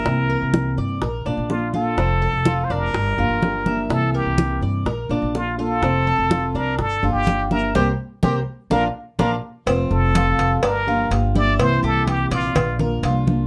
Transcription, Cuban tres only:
\new Staff \with { instrumentName = "Cuban tres" } { \time 4/4 \key f \major \tempo 4 = 125 e''8 bes'4 d''8 bes'8 d'4 f'8 | c'8 a'8 f'8 d'4 f'4 e''8~ | e''8 bes'4 d''8 bes'8 d'4 f'8 | c'8 a'8 f'8 d'4 f'4 e''8 |
<g' bes' c''>8 r8 <g' bes' c''>8 r8 <d' f' bes'>8 r8 <d' f' bes'>8 r8 | c'4 f'4 d'8 f'4 e'8~ | e'8 g'4 d''4 bes'8 f'4 | }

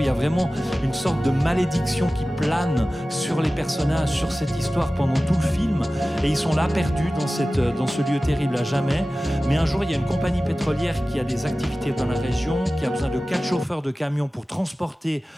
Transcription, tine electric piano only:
\new Staff \with { instrumentName = "Tine electric piano" } { \clef bass \time 4/4 \key des \major \tempo 4 = 88 <des aes bes ces' ges'>8. <des aes bes ces' ges'>8. <des aes bes ces' f'>8 <des aes bes ces' ges'>16 r16 <des aes bes ces' ges'>8. <des aes bes ces' aes'>8 r16 | <c des f aes f'>8. <c des f aes f'>8. <des f aes c' ees'>8 <des f aes c' f'>16 r16 <c des f aes f'>8. <des f aes c' aes'>8 r16 | <ees ges aes des' f'>8. <ees ges aes des' f'>8. <ees ges aes des' ees'>8 <ees ges aes des' f'>16 r16 <ees ges aes des' f'>8. <ees ges aes des' ges'>8 r16 | <c des f aes f'>8. <c des f aes f'>8. <des f aes c' ees'>8 <des f aes c' f'>16 r16 <c des f aes f'>8. <des f aes c' aes'>8 r16 |
<des aes bes ces' ges'>8. <des aes bes ces' ges'>8. <des aes bes ces' f'>8 <des aes bes ces' ges'>16 r8 <des aes bes ces' ges'>8. <des aes bes ces' ges'>8 | }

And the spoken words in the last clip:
Il y a vraiment une sorte de malédiction qui plane sur les personnages, sur cette histoire pendant tout le film. Et ils sont là perdus dans, cette, dans ce lieu terrible à jamais. Mais un jour, il y a une compagnie pétrolière qui a des activités dans la région, qui a besoin de quatre chauffeurs de camions pour transporter